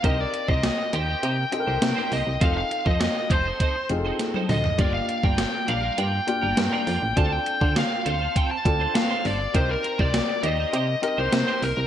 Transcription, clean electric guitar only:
X:1
M:4/4
L:1/16
Q:1/4=101
K:Cdor
V:1 name="Clean electric guitar"
[B,EGc] z2 [B,EGc] z2 [B,EGc] [B,EGc] [B,EGc] z2 [B,EGc] z [B,EGc] [B,EGc] z | [CEAc] z2 [CEAc] z2 [CEAc] [CEAc] [CEAc] z2 [CEAc] z [CEAc] [CEAc] z | [G,DFB] z2 [G,DFB] z2 [G,DFB] [G,DFB] [G,DFB] z2 [G,DFB] z [G,DFB] [G,DFB] z | [CFAc] z2 [CFAc] z2 [CFAc] [CFAc] [CFAc] z2 [CFAc] z [CFAc] [CFAc] z |
[B,EGc] z2 [B,EGc] z2 [B,EGc] [B,EGc] [B,EGc] z2 [B,EGc] z [B,EGc] z2 |]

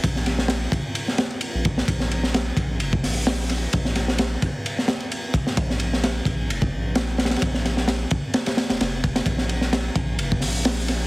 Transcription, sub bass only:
X:1
M:4/4
L:1/16
Q:"Swing 16ths" 1/4=130
K:Cphr
V:1 name="Sub bass" clef=bass
B,,,4- B,,, z B,,, z6 B,,,2 z | B,,,4- B,,, z B,,,2 F,,,2 B,,,4- B,,, z | B,,,4- B,,, z B,,, z8 z | B,,,4- B,,, z B,,,2 F,,,2 B,,,4- B,,, z |
B,,,4- B,,, z B,,, z4 F,,, F,,,3 z | B,,,4- B,,, z B,,,2 F,,,2 B,,,4- B,,, z |]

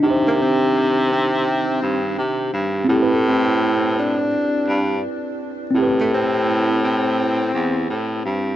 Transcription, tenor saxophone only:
X:1
M:4/4
L:1/16
Q:"Swing 16ths" 1/4=84
K:Am
V:1 name="Tenor saxophone"
z _B, C4 C6 z4 | z A, C4 D6 z4 | z A, C4 C6 z4 |]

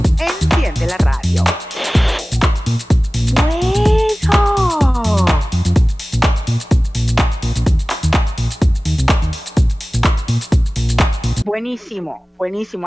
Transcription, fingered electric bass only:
X:1
M:4/4
L:1/16
Q:"Swing 16ths" 1/4=126
K:Ebmix
V:1 name="Fingered electric bass" clef=bass
z3 E,, z2 B,,, z F,, z F,,2 z4 | B,,, z2 B,,, z2 B,, z B,,, z B,,,2 z2 B,,, B,,, | z3 E,, z2 B,,, z F,, z F,,2 z2 F,, F,, | B,,, z2 B,,, z2 B,, z B,,, z B,,,2 z2 B,,, B,,, |
z3 E,, z2 B,,, z F,, z E,, C,, z E,, z2 | B,,, z2 B,,, z2 B,, z B,,, z B,,,2 z2 B,,, B,,, |]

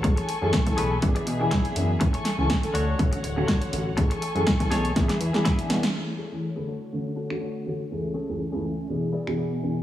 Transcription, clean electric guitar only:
X:1
M:4/4
L:1/16
Q:"Swing 16ths" 1/4=122
K:A
V:1 name="Clean electric guitar"
z6 [GAB]2 z4 [EGc] z3 | z6 [DFc]2 z4 [DFc] z3 | z6 [GAc]2 z4 [EGB] z3 | z2 [GAc]2 z [GAB] [DFc]3 z [DFA] z [DFc] z3 |
z2 [CGAc]2 z [CGAB] z4 [B,EGd] z [B,EGd] z3 |]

